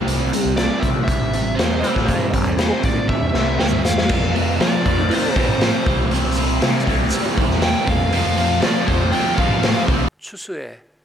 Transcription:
<<
  \new Staff \with { instrumentName = "Lead electric guitar" } { \time 4/4 \key f \major \tempo 4 = 119 r4 d''8 e''8 e''4 c''8. r16 | r4 c''8 d''8 e''4 g''8 f''8~ | f''8 r8 d''4 c''4 c''8. r16 | r2. g''8 f''8~ |
f''4 d''8 c''8 g''8 f''4 r8 | }
  \new Staff \with { instrumentName = "Overdriven electric guitar" } { \clef bass \time 4/4 \key f \major <c g c'>8 <c g>8 <c g>8 <c g c'>8 <c g>8 <c g>8 <c g>8 <c g c'>8 | <c g>8 <c g>8 <c g c'>8 <c g>8 <c g>8 <c g c'>8 <c g>8 <c g>8 | <f a c' f'>8 <f a c' f'>8 <f a c' f'>8 <f a c' f'>8 <f a c' f'>8 <f a c' f'>8 <f a c' f'>8 <c e g c' e'>8 | <c e g c' e'>8 <c e g c' e'>8 <c e g c' e'>8 <c e g c' e'>8 <c e g c' e'>8 <c e g c' e'>8 <c e g c' e'>8 <f a c' f'>8 |
<f a c' f'>8 <f a c' f'>8 <f a c' f'>8 <f a c' f'>8 <f a c' f'>8 <f a c' f'>8 <f a c' f'>8 <c e g c' e'>8 | }
  \new Staff \with { instrumentName = "Distorted electric guitar" } { \clef bass \time 4/4 \key f \major r1 | r1 | r1 | r1 |
<f, c f>2 <f, c f>4. <c g c'>8 | }
  \new Staff \with { instrumentName = "Overdriven electric guitar" } { \clef bass \time 4/4 \key f \major <c g c'>2. <c g c'>8 <c g c'>8~ | <c g c'>2. <c g c'>8 r8 | <f, c f>8 <f, c f>8 <f, c f>8 <f, c f>8 <f, c f>8 <f, c f>8 <f, c f>8 <c g c'>8 | <c g c'>8 <c g c'>8 <c g c'>8 <c g c'>8 <c g c'>8 <c g c'>8 <c g c'>8 <f, c f>8 |
<f, c f>8 <f, c f>8 <f, c f>8 <f, c f>8 <f, c f>8 <f, c f>8 <f, c f>8 <c g c'>8 | }
  \new Staff \with { instrumentName = "Picked electric bass" } { \clef bass \time 4/4 \key f \major c,8 r16 c,8 r16 c8 r16 a,,8. e,8 r16 a,,16 | g,8. e,8 r16 a,8. e,16 c,8 d,8 e,8 | f,16 f,8. f8 f,8 r8. a,8 r16 c,8~ | c,16 c,8. c8 c,8 r8. e,8 r16 f,8~ |
f,16 f,8. f8 f,8 r8. a,8 r16 c,8 | }
  \new DrumStaff \with { instrumentName = "Drums" } \drummode { \time 4/4 hh8 hh8 <hh sn>8 <hh bd>8 <hh bd>8 hh8 <hh sn>8 hh16 <bd sn>16 | <hh bd>8 <hh bd>8 <hh sn>8 <hh bd>8 bd8 sn8 sn16 toml16 sn16 sn16 | <cymc bd>8 hho8 <hho sn>8 <hho bd>8 hho8 <hho bd>8 <hho sn>8 <hho bd>8 | hho8 hho8 <hho sn>8 <hho bd>8 hho8 <hho bd>16 sn16 <hho sn>8 <hho bd>8 |
hho8 hho8 <hho sn>8 <hho bd>8 hho8 <hho bd>8 <hho sn>8 <hho bd>8 | }
>>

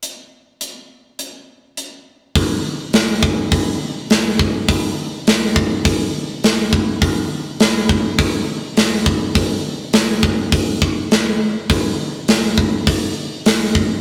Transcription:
\new DrumStaff \with { instrumentName = "Drums" } \drummode { \time 4/4 \tempo 4 = 103 hh4 hh4 hh4 hh4 | <hho bd>4 <hho sn>8 bd8 <hho bd>4 <hho sn>8 bd8 | <hho bd>4 <hho sn>8 bd8 <hho bd>4 <hho sn>8 bd8 | <hho bd>4 <hho sn>8 bd8 <hho bd>4 <hho sn>8 bd8 |
<hho bd>4 <hho sn>8 bd8 <hho bd>8 bd8 <hho sn>4 | <hho bd>4 <hho sn>8 bd8 <hho bd>4 <hho sn>8 bd8 | }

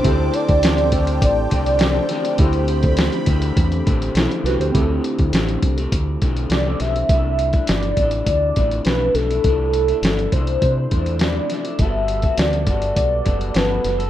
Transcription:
<<
  \new Staff \with { instrumentName = "Analog synth pad" } { \time 4/4 \key c \lydian \tempo 4 = 102 << { <c'' g'' d'''>1~ | <c'' g'' d'''>1 | r1 | r1 |
r1 | r1 | } \\ { a''1 | b''1 | r1 | r1 |
r1 | r1 | } >> }
  \new Staff \with { instrumentName = "Soft synth lead" } { \time 4/4 \key c \lydian c''8 d''4. d''2 | c''2 r2 | r2. d''8 e''8~ | e''4 d''4 d''4 b'8 a'8~ |
a'4. c''4. d''4 | e''4 d''4 d''4 b'4 | }
  \new Staff \with { instrumentName = "Synth keys" } { \time 4/4 \key c \lydian << { r1 | r2. <e' a'>8 <fis' b'>16 <g' c''>16~ | <g' c''>16 r2. r8. | r1 |
r1 | r1 | } \\ { <c' e' g' a'>1 | <c' e' g' a'>1 | <c' e' g' a'>1 | r1 |
r1 | r1 | } >> }
  \new Staff \with { instrumentName = "Clean electric guitar" } { \time 4/4 \key c \lydian <d a c' g'>4. <d a c' g'>4 <d a c' g'>8 <d a c' g'>8 <d a c' g'>8 | <d a c' g'>4. <d a c' g'>4 <d a c' g'>8 <d a c' g'>8 <d a c' g'>8 | <d a c' g'>4 <d a c' g'>8. <a c' g'>8. <d a c' g'>8. <d a c' g'>8. | <c a d' e'>8. <a d' e'>8. <c a d' e'>4 <c a d' e'>8 <c a d' e'>8. <a d' e'>16 |
<c a d' e'>8. <a d' e'>8. <c a d' e'>4 <c a d' e'>8 <c a d' e'>8. <a d' e'>16 | <g b fis' a'>8. <b fis' a'>8. <g b fis' a'>4 <g b fis' a'>8 <g b fis' a'>8. <b fis' a'>16 | }
  \new Staff \with { instrumentName = "Fingered electric bass" } { \clef bass \time 4/4 \key c \lydian d,8 r16 d,4~ d,16 a,,8 c,4 r8 | d,4~ d,16 r16 d,8 e,8 a,,8 b,,16 r16 c,16 d,16 | d,8 r16 d,16 a,,8 c,8 d,8 b,,8 c,8 b,,8 | c,4 g,,8 a,,8 d,8 a,,8 b,,8 b,,8 |
c,4 g,,8 c,8 c8 e,4 r8 | g,,4 d,8 g,,8 b,,8 fis,,8 g,,8 fis,,8 | }
  \new DrumStaff \with { instrumentName = "Drums" } \drummode { \time 4/4 <hh bd>8 hh16 <hh bd>16 <hh sn>16 hh16 <hh bd>16 hh16 <hh bd>8 <hh bd>16 hh16 <hh sn>8 <hh sn>16 hh16 | <hh bd>16 hh16 hh16 <hh bd>16 <hh sn>16 hh16 <hh bd>16 hh16 <hh bd>16 hh16 <hh bd>16 hh16 <hh sn>16 hh16 <hh sn>16 hh16 | <hh bd>8 hh16 <hh bd>16 <hh sn>16 hh16 <hh bd>16 hh16 <hh bd>8 <hh bd>16 hh16 <hh sn>8 <hh sn>16 hh16 | <hh bd>8 hh16 <hh bd>16 <hh sn>16 hh16 <hh bd>16 hh16 <hh bd>8 <hh bd>16 hh16 <hh sn>8 <hh sn>16 hh16 |
<hh bd>8 hh16 hh16 <hh sn>16 hh16 <hh bd>16 hh16 <hh bd>8 <hh bd>16 hh16 <hh sn>8 <hh sn>16 hh16 | <hh bd>8 hh16 <hh bd>16 <hh sn>16 hh16 <hh bd>16 hh16 <hh bd>8 <hh bd>16 hh16 <hh sn>8 <hh sn>16 hh16 | }
>>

